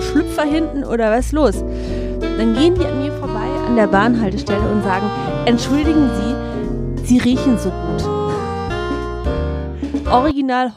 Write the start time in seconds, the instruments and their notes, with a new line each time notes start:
Already playing: upright bass A1, tenor saxophone F#4, alto saxophone A4
0.16 alto saxophone A4, cross-stick, closed hi-hat
0.20 tenor saxophone E4
0.38 alto saxophone D4, muted upright bass stroke, open hi-hat
0.43 tenor saxophone B3
0.50 upright bass F#1, open hi-hat
0.85 closed hi-hat
1.07 open hi-hat
1.19 upright bass A1, open hi-hat
1.53 upright piano F#3 B3 E4 A4 D5, cross-stick, closed hi-hat
1.87 upright bass F#1, upright piano F#3 B3 E4 A4 D5, open hi-hat
2.21 tenor saxophone E4, alto saxophone A4, closed hi-hat
2.43 open hi-hat
2.54 upright bass A1, tenor saxophone C4, alto saxophone E4, open hi-hat
2.76 tenor saxophone D4, alto saxophone F#4, kick, ride
3.10 open hi-hat
3.22 upright bass F1, alto saxophone F#4, open hi-hat
3.27 tenor saxophone D#4
3.57 closed hi-hat
3.78 upright piano F3 F#3 C4 D#4 A4, muted upright bass stroke, open hi-hat
3.91 upright bass C2, snare
4.03 snare
4.14 snare
4.25 mid tom
4.37 snare
4.47 alto saxophone G#3, tenor saxophone F4, muted upright bass stroke, floor tom
4.59 upright bass A#1, kick, crash
4.81 alto saxophone A#3, tenor saxophone G4
4.93 closed hi-hat
5.15 upright piano D3 G3 C4 F4 A#4, open hi-hat
5.25 upright bass F1, alto saxophone F3, tenor saxophone D4, open hi-hat
5.46 alto saxophone D3, tenor saxophone A#3
5.59 alto saxophone F3, tenor saxophone C4, cross-stick, closed hi-hat
5.83 alto saxophone D3, tenor saxophone A#3, muted upright bass stroke, kick, crash
5.95 upright bass A#1
6.07 snare
6.18 snare
6.29 closed hi-hat
6.52 upright piano C3 F3 A#3 G#4 D#5, open hi-hat
6.63 upright bass F1, open hi-hat
6.97 cross-stick, closed hi-hat
7.19 muted upright bass stroke, open hi-hat
7.31 upright bass A#1, upright piano C3 F3 A#3 D#4 G#4, open hi-hat
7.35 alto saxophone F3, tenor saxophone D4
7.66 alto saxophone G#3, closed hi-hat
7.70 tenor saxophone F4
7.87 upright piano D#3 G#3 D4 C5 G5
7.99 upright bass F2, alto saxophone C4, tenor saxophone G#4, open hi-hat
8.35 alto saxophone A#3, tenor saxophone G4, cross-stick, closed hi-hat
8.57 open hi-hat
8.68 upright bass A#1, alto saxophone G#3, tenor saxophone F4, open hi-hat
8.90 snare
9.02 closed hi-hat
9.24 upright piano D3 G3 C4 F4 A#4, alto saxophone F3, tenor saxophone D4, kick, crash
9.36 upright bass D2
9.82 snare
9.94 snare
10.05 upright bass A#1, alto saxophone F3, tenor saxophone D4, kick, crash
10.27 kick